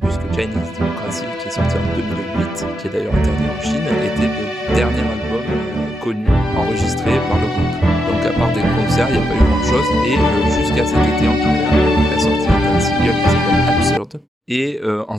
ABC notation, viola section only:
X:1
M:6/8
L:1/8
Q:3/8=77
K:Em
V:1 name="Viola section"
G, [G,D] [G,B,] G, [G,D] z | G, [G,D] [G,B,] G, [G,D] z | [F,A,] [A,D] A, [F,A,] [A,D] z | [F,A,] [A,D] A, [F,A,] [A,D] z |
[E,D] [E,D] [D,B,] [E,D] [E,D] [D,B,] | [E,D] [E,D] [D,B,] [E,D] [E,D] [D,B,] | [F,D] [F,D] [D,A,] [F,D] [F,D] [D,A,] | [F,D] [F,D] [D,A,] [F,D] [F,D] [D,A,] |
[G,D] [G,D] [E,B,] [G,D] [G,D] [E,B,] |]